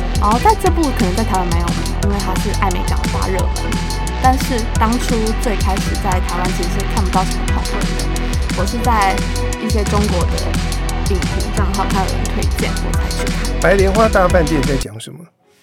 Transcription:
Already playing: E3 G3 B3 E4 F#4 G4 B4
0.00 E1
0.15 E1, kick, closed hi-hat, tambourine
0.24 tambourine
0.32 G1, snare, closed hi-hat
0.41 G3 E4 B4, kick, tambourine
0.49 closed hi-hat, tambourine
0.66 E1 G3 E4 B4, kick, closed hi-hat
0.83 closed hi-hat, tambourine
1.00 snare, closed hi-hat
1.17 F#1, closed hi-hat, tambourine
1.34 E1, closed hi-hat
1.52 E1, kick, closed hi-hat, tambourine
1.60 tambourine
1.69 snare, closed hi-hat
1.77 G3 E4 B4, tambourine
1.86 closed hi-hat, tambourine
2.03 E1 G3 E4 A4 B4, kick, closed hi-hat
2.11 snare
2.20 closed hi-hat, tambourine
2.28 G3 E4 B4
2.37 snare, closed hi-hat
2.54 F#1, closed hi-hat, tambourine
2.71 E1, closed hi-hat
2.88 E1, kick, closed hi-hat, tambourine
2.96 tambourine
3.05 G1, snare, closed hi-hat
3.13 G3 E4 B4, kick, tambourine
3.22 closed hi-hat, tambourine
3.39 E1 G3 E4 B4, kick, closed hi-hat
3.56 closed hi-hat, tambourine
3.65 G3 E4 B4
3.73 snare, closed hi-hat
3.90 F#1, closed hi-hat, tambourine
4.07 B1, closed hi-hat
4.24 E1, kick, closed hi-hat, tambourine
4.33 tambourine
4.41 snare, closed hi-hat
4.50 tambourine
4.58 E1, closed hi-hat, tambourine
4.75 E1 G3 E4 G4 B4, kick, closed hi-hat
4.84 snare
4.92 closed hi-hat, tambourine
5.01 G3 E4 B4
5.09 snare, closed hi-hat
5.27 F#1, closed hi-hat, tambourine
5.44 E1, closed hi-hat
5.61 E1, kick, closed hi-hat, tambourine
5.69 tambourine
5.78 G1, snare, closed hi-hat
5.86 G3 E4 B4, kick, tambourine
5.95 closed hi-hat, tambourine
6.12 E1 G3 E4 B4, kick, closed hi-hat
6.29 closed hi-hat, tambourine
6.37 G3 E4 B4
6.46 snare, closed hi-hat
6.63 F#1, closed hi-hat, tambourine
6.80 E1, closed hi-hat
6.97 E1, kick, closed hi-hat, tambourine
7.05 tambourine
7.14 snare, closed hi-hat
7.23 tambourine
7.31 closed hi-hat, tambourine
7.48 E1 G3 E4 B4, kick, closed hi-hat
7.57 snare
7.65 closed hi-hat, tambourine
7.74 G3 E4 B4
7.82 snare, closed hi-hat
7.99 F#1, closed hi-hat, tambourine
8.16 E1, closed hi-hat
8.33 E1, kick, closed hi-hat, tambourine
8.42 tambourine
8.50 G1, snare, closed hi-hat
8.59 G3 E4 B4, kick, tambourine
8.67 closed hi-hat, tambourine
8.84 E1 G3 E4 B4, kick, closed hi-hat
8.93 snare
9.02 closed hi-hat, tambourine
9.10 G3 E4 B4, tambourine
9.19 snare, closed hi-hat
9.36 F#1, closed hi-hat, tambourine
9.53 closed hi-hat
9.70 kick, closed hi-hat, tambourine
9.78 tambourine
9.87 D2, snare, closed hi-hat
9.95 kick, snare, tambourine
10.04 closed hi-hat, tambourine
10.10 snare
10.21 E1 G3 E4 G4 B4, kick, closed hi-hat
10.29 snare
10.38 closed hi-hat, tambourine
10.46 G3 E4 B4
10.55 snare, closed hi-hat
10.72 F#1, closed hi-hat, tambourine
10.89 E1, closed hi-hat
11.06 E1, kick, closed hi-hat, tambourine
11.15 tambourine
11.23 G1, snare, closed hi-hat
11.32 G3 E4 B4, kick, tambourine
11.40 closed hi-hat, tambourine
11.57 E1 G3 E4 B4, kick, closed hi-hat
11.74 closed hi-hat, tambourine
11.83 G3 E4 B4
11.91 snare, closed hi-hat
12.08 F#1, closed hi-hat, tambourine
12.25 E1, closed hi-hat
12.42 E1, kick, closed hi-hat, tambourine
12.51 tambourine
12.60 snare, closed hi-hat
12.68 G3 E4 B4, tambourine
12.77 closed hi-hat, tambourine
12.94 E1 G3 E4 B4, kick, closed hi-hat
13.02 snare
13.11 closed hi-hat, tambourine
13.19 G3 E4 B4
13.28 snare, closed hi-hat
13.45 F#1, closed hi-hat, tambourine
13.62 E1, closed hi-hat
13.79 E1, kick, closed hi-hat, tambourine
13.87 tambourine
13.96 G1, snare, closed hi-hat
14.04 G3 E4 B4, kick, tambourine
14.13 closed hi-hat, tambourine
14.30 E1 G3 E4 B4, kick, closed hi-hat
14.47 closed hi-hat, tambourine
14.55 G3 E4 B4
14.64 snare, closed hi-hat

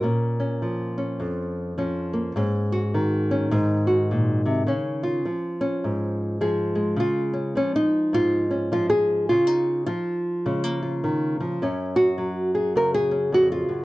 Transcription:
Already playing: A#4
0.03 A#2 C#4
0.40 C#4
0.62 F3
0.98 C#4
1.20 F2
1.78 F3 C#4
2.14 A#3
2.36 G#2 C#4
2.72 F#4
2.94 D#3
3.31 C#4
3.51 G#2 D#4
3.87 F#4
4.11 A#2
4.46 C3
4.67 C#3 C#4
5.03 F4
5.26 F3
5.61 C#4
5.84 G#2
6.41 F3 G#4
6.75 G#3
6.97 C#3 F4
7.34 C#4
7.56 F3 C#4
7.76 D#4
8.13 G#2 F4
8.51 C#4
8.72 F3 F4
8.90 G#4
9.29 C#3 F4
9.47 D#4
9.87 F3 F4
10.46 C#3 G#3
10.64 A#3
10.83 F4
11.04 D#3
11.40 F3
11.62 F#2 C#4
11.96 F#4
12.18 F#3
12.55 G#4
12.75 C#3 A#4
12.94 G#4
13.11 C#4
13.32 F2 F#4
13.52 F4
13.69 F#2

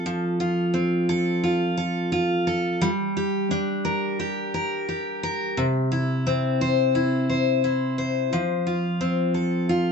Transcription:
Already playing: C4 F4 A4
0.06 F3
0.40 F4
0.74 C4
1.09 A4
1.44 F4
1.77 A4
2.12 F4
2.47 A4
2.81 G3
3.17 G4
3.51 D4
3.85 A#4
4.19 G4
4.54 A#4
4.89 G4
5.23 A#4
5.57 C3
5.92 E4
6.27 C4
6.61 C5
6.95 E4
7.29 C5
7.64 E4
7.98 C5
8.33 F3
8.67 F4
9.01 C4
9.34 A4
9.69 F4

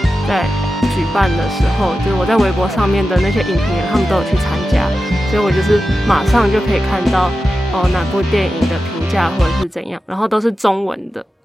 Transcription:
0.04 G1 G2 D3 A#5, kick, open hi-hat
0.25 A#5
0.42 G1 G2 D3
0.64 A#5
0.82 G1 G2 E3, snare, open hi-hat
1.21 G1 G2 D3 G5, kick
1.42 snare
1.60 A#1 G2 D3, kick, open hi-hat
1.80 snare
1.99 A#1 G2 D3
2.38 C2 G2 E3, snare, open hi-hat
2.78 C2 G2 D3
3.16 G1 G2 D3 C5, kick, open hi-hat
3.37 D5
3.55 G1 G2 D3 F5, kick
3.94 D2 G2 E3, snare, open hi-hat
4.17 D5
4.33 D2 G2 D3 D5, kick
4.53 D5, snare
4.72 C2 G2 D3, kick, snare
4.94 C5
5.10 C2 G2 D3, high tom
5.49 D#2 G2 E3 G4, mid tom
5.70 mid tom
5.88 A#1 G2 D3, floor tom
6.08 floor tom
6.28 C2 C3 G3, kick, open hi-hat, splash
6.66 C2 C3 G3
7.05 C2 C3 A3, snare, open hi-hat
7.44 C2 C3 G3, kick
7.83 D#2 C3 G3, kick, open hi-hat
8.04 snare
8.22 D#2 C3 G3
8.61 F2 C3 A3, snare, open hi-hat
9.00 F2 C3 G3
9.39 C2 C3 G3 C5, kick, open hi-hat

